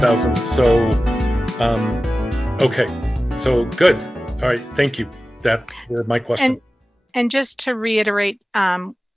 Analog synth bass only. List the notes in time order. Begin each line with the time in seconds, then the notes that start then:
0.23 D2
0.51 D2
0.64 G1
0.79 F#1
0.92 G1
1.35 G1
1.63 F#1
1.91 A1
2.04 A1
2.19 A2
2.47 G2
2.60 A2
2.88 E2
3.03 A1
3.16 B1
3.59 B1
3.87 A1
4.15 E2
4.28 D2
4.43 D3
4.71 D2
4.99 D2
5.12 G1
5.27 F#1
5.40 G1
5.83 G1
6.11 F#1
6.39 A1
6.52 A1
6.67 B1
6.80 A1
6.95 B1
7.23 F#1
7.37 G1
7.51 G1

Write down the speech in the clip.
thousand, so, um, okay, so good, all right, thank you, that were my question. And just to reiterate um,